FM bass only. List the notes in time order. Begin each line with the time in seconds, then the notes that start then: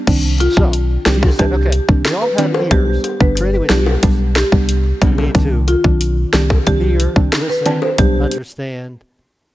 0.07 C2
0.57 B1
1.06 C2
1.39 C2
1.89 C2
2.71 B1
3.21 G1
3.70 B1
4.03 B1
4.52 C2
5.02 B1
5.35 C2
5.84 B1
6.34 C2
6.67 C2
7.16 C2
7.99 B1